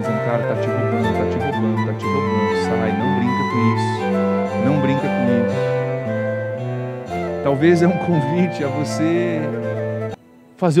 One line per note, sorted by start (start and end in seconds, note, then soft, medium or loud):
0.00 0.99 D4 medium
0.00 0.53 A#4 medium
0.00 0.99 A#4 medium
0.00 0.31 E5 loud
0.05 0.57 C3 medium
0.05 0.51 C3 medium
0.30 0.45 D5 loud
0.43 0.54 C5 medium
0.55 1.00 A2 medium
0.55 1.04 A2 medium
0.55 1.06 G4 medium
0.55 0.66 D5 loud
0.67 0.93 E5 loud
0.92 1.03 F5 loud
0.99 1.97 A3 medium
0.99 2.46 D4 medium
0.99 2.47 A4 soft
1.03 1.49 F2 medium
1.03 1.50 F2 medium
1.03 1.56 A4 medium
1.03 1.09 A5 loud
1.14 1.20 F5 medium
1.40 1.51 G5 loud
1.52 1.99 A2 medium
1.52 2.02 A2 medium
1.52 1.86 F4 medium
1.52 1.58 A5 loud
1.77 1.83 B5 loud
2.02 2.48 G2 medium
2.02 2.52 G2 medium
2.02 2.78 A4 loud
2.02 2.29 C6 loud
2.27 2.54 B5 loud
2.48 2.97 F#2 medium
2.48 2.98 C4 medium
2.48 3.95 D#4 soft
2.48 3.96 A4 medium
2.52 3.01 F#2 medium
2.52 2.66 A5 loud
2.64 2.87 F#5 loud
2.87 3.02 G5 loud
3.00 3.47 G2 medium
3.00 3.50 G2 medium
3.00 3.50 F#4 medium
3.00 3.25 A5 loud
3.25 3.52 B5 loud
3.50 3.96 A2 medium
3.50 4.00 A2 medium
3.50 4.00 A4 medium
3.50 3.75 C6 loud
3.76 3.99 A5 loud
3.96 4.46 B3 soft
3.96 4.47 D4 soft
3.96 4.48 G4 medium
3.96 4.12 G5 loud
4.00 4.49 G2 medium
4.00 4.46 G2 medium
4.00 4.49 B4 medium
4.13 4.40 E5 medium
4.38 4.50 F5 medium
4.46 4.97 C4 medium
4.46 4.98 E4 medium
4.46 4.98 G4 medium
4.46 5.02 C5 medium
4.50 4.99 G2 medium
4.50 4.97 G2 medium
4.50 4.78 G5 loud
4.77 5.02 A5 loud
4.96 5.54 G2 medium
4.96 5.49 B3 medium
4.96 5.50 F4 medium
4.96 5.51 G4 medium
5.00 5.49 G2 medium
5.00 5.53 D5 medium
5.00 5.26 G5 loud
5.27 5.53 B4 medium
5.49 6.06 C3 medium
5.49 7.04 C4 soft
5.49 7.05 E4 soft
5.49 7.06 G4 soft
5.49 6.84 E5 medium
5.53 6.02 C3 medium
5.53 5.83 B4 loud
6.05 6.57 A2 medium
6.05 6.54 A2 medium
6.05 6.55 C5 medium
6.57 7.09 B2 medium
6.57 7.06 B2 medium
7.06 7.57 F2 soft
7.06 7.58 C4 soft
7.06 8.57 F4 soft
7.06 8.58 A4 soft
7.06 7.63 A4 medium
7.10 7.58 F2 soft
7.10 7.24 F5 medium
7.23 7.29 E5 medium
7.28 7.50 D5 medium
7.48 7.63 E5 medium
7.60 8.10 G2 soft
7.60 8.08 G2 soft
7.60 8.15 C5 medium
7.60 7.65 F#5 medium
7.64 7.87 F5 medium
7.86 8.11 G5 medium
8.10 8.61 A#2 medium
8.10 8.58 A#2 soft
8.10 8.63 D5 medium
8.10 8.37 A5 medium
8.37 8.64 G5 medium
8.58 9.11 A2 medium
8.58 10.06 C4 soft
8.58 10.07 F4 soft
8.58 10.08 A4 soft
8.63 9.09 A2 soft
8.63 9.12 C5 medium
8.63 8.88 F5 medium
8.88 9.12 E5 medium
9.13 9.64 A#2 medium
9.13 9.59 A#2 soft
9.13 10.14 A4 medium
9.13 9.40 D5 medium
9.39 9.51 C5 medium
9.52 9.57 A#4 medium
9.62 10.12 A2 medium
9.62 10.08 A2 soft
9.62 9.75 C5 medium
9.76 10.00 D5 medium
9.76 9.80 E5 medium
10.01 10.06 E5 medium
10.10 10.14 D4 soft
10.10 10.14 A#4 soft